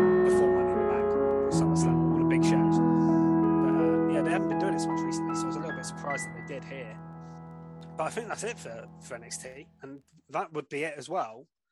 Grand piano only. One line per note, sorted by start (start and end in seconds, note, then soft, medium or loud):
0.00 1.49 B1 soft
0.33 0.99 F#2 soft
0.74 1.38 A3 soft
1.14 1.52 C#4 soft
1.52 5.67 E2 soft
1.82 5.97 B2 soft
2.11 6.26 E3 soft
2.42 6.57 G#3 soft
2.75 6.91 B3 soft
3.09 7.24 E4 soft
3.43 7.58 G#4 soft
3.79 7.94 B4 soft
4.14 8.30 E5 soft
4.51 8.57 G#5 soft
4.89 8.58 B5 soft
5.29 8.58 E6 soft
5.69 8.58 G#6 soft
6.10 8.58 B6 soft